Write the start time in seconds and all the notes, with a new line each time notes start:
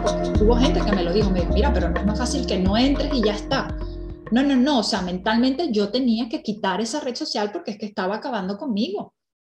Already playing: F1 F3 C4 A4 F5
0.06 D#5, darbuka ka, darbuka tek, shaker
0.23 F4, shaker
0.35 F1 D#4, kick, shaker
0.63 darbuka ka, darbuka tek, shaker
0.80 darbuka tek, shaker
0.93 F4, cross-stick, shaker
1.21 kick, darbuka ka, darbuka dum, shaker
1.38 kick, darbuka tek, shaker
1.50 C2 D#5, shaker
1.67 F4
1.79 D#4, kick, shaker
1.96 cross-stick, darbuka ka, shaker
2.08 darbuka dum, shaker
2.37 F4, shaker
2.55 shaker
2.66 F#1 F#3, kick, shaker
2.95 C#4 D#5, darbuka ka, darbuka tek, shaker
3.11 F4, darbuka tek, shaker
3.23 D#4, cross-stick, shaker
3.38 A#4
3.52 darbuka ka, darbuka dum, shaker
3.69 kick, shaker
3.81 F#1 F4, darbuka ka, shaker
4.10 kick, shaker
4.26 cross-stick, darbuka dum, shaker
4.39 D#5, shaker
4.56 F4, darbuka tek
4.67 D#4, darbuka ka, darbuka tek, shaker
4.86 shaker
4.96 A#1 A#2, kick
5.24 F4, darbuka ka, darbuka tek, shaker
5.42 F5, darbuka tek
5.48 A#3
5.55 cross-stick, shaker
5.83 D#5, kick, darbuka ka, darbuka dum
5.99 F4, kick, darbuka tek
6.12 F1 D#4
6.41 kick
6.58 cross-stick, darbuka ka
6.70 F1 F4, darbuka dum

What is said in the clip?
Porque hubo gente que me lo dijo, me dijo, mira, pero no es más fácil que no entres y ya está. No, no, no, o sea, mentalmente yo tenía que quitar esa red social porque es que estaba acabando conmigo